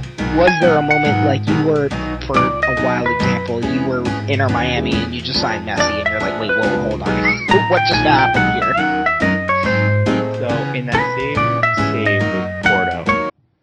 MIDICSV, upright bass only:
0, 0, Header, 1, 3, 480
1, 0, Start_track
1, 0, Key_signature, 5, "major"
1, 0, Tempo, 429185
1, 210, Time_signature, 4, 2, 24, 8
1, 14875, End_track
2, 0, Start_track
2, 0, Title_t, "Upright bass"
2, 0, Program_c, 0, 32
2, 208, Note_on_c, 0, 35, 83
2, 499, Note_off_c, 0, 35, 0
2, 693, Note_on_c, 0, 34, 85
2, 1159, Note_off_c, 0, 34, 0
2, 1174, Note_on_c, 0, 32, 93
2, 1639, Note_off_c, 0, 32, 0
2, 1659, Note_on_c, 0, 34, 87
2, 2122, Note_off_c, 0, 34, 0
2, 2135, Note_on_c, 0, 35, 83
2, 2600, Note_off_c, 0, 35, 0
2, 2624, Note_on_c, 0, 37, 93
2, 3085, Note_off_c, 0, 37, 0
2, 3103, Note_on_c, 0, 39, 87
2, 3565, Note_off_c, 0, 39, 0
2, 3584, Note_on_c, 0, 42, 93
2, 4046, Note_off_c, 0, 42, 0
2, 4062, Note_on_c, 0, 40, 85
2, 4524, Note_off_c, 0, 40, 0
2, 4544, Note_on_c, 0, 44, 95
2, 5005, Note_off_c, 0, 44, 0
2, 5022, Note_on_c, 0, 39, 92
2, 5485, Note_off_c, 0, 39, 0
2, 5503, Note_on_c, 0, 40, 96
2, 5965, Note_off_c, 0, 40, 0
2, 5981, Note_on_c, 0, 41, 84
2, 6444, Note_off_c, 0, 41, 0
2, 6463, Note_on_c, 0, 40, 93
2, 6925, Note_off_c, 0, 40, 0
2, 6939, Note_on_c, 0, 38, 86
2, 7226, Note_off_c, 0, 38, 0
2, 7428, Note_on_c, 0, 37, 96
2, 7887, Note_off_c, 0, 37, 0
2, 7906, Note_on_c, 0, 35, 81
2, 8366, Note_off_c, 0, 35, 0
2, 8383, Note_on_c, 0, 33, 93
2, 8844, Note_off_c, 0, 33, 0
2, 8858, Note_on_c, 0, 34, 100
2, 9322, Note_off_c, 0, 34, 0
2, 9332, Note_on_c, 0, 35, 92
2, 9798, Note_off_c, 0, 35, 0
2, 9812, Note_on_c, 0, 39, 80
2, 10278, Note_off_c, 0, 39, 0
2, 10297, Note_on_c, 0, 42, 97
2, 10760, Note_off_c, 0, 42, 0
2, 10775, Note_on_c, 0, 44, 96
2, 11239, Note_off_c, 0, 44, 0
2, 11257, Note_on_c, 0, 45, 91
2, 11720, Note_off_c, 0, 45, 0
2, 11743, Note_on_c, 0, 49, 90
2, 12203, Note_off_c, 0, 49, 0
2, 12217, Note_on_c, 0, 47, 96
2, 12680, Note_off_c, 0, 47, 0
2, 12701, Note_on_c, 0, 46, 90
2, 13162, Note_off_c, 0, 46, 0
2, 13176, Note_on_c, 0, 44, 91
2, 13639, Note_off_c, 0, 44, 0
2, 13654, Note_on_c, 0, 42, 82
2, 14119, Note_off_c, 0, 42, 0
2, 14134, Note_on_c, 0, 40, 98
2, 14598, Note_off_c, 0, 40, 0
2, 14617, Note_on_c, 0, 39, 87
2, 14875, Note_off_c, 0, 39, 0
2, 14875, End_track
3, 0, Start_track
3, 0, Title_t, "Muted upright bass strokes"
3, 47, Note_on_c, 9, 29, 43
3, 158, Note_off_c, 9, 29, 0
3, 521, Note_on_c, 9, 29, 41
3, 633, Note_off_c, 9, 29, 0
3, 7254, Note_on_c, 9, 29, 42
3, 7366, Note_off_c, 9, 29, 0
3, 14875, End_track
0, 0, End_of_file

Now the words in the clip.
was there a moment like you were, for a wild example, you were Inter Miami and you just signed Messi and you're like, wait, whoa, hold on. what just happened here? So in that same save with Porto,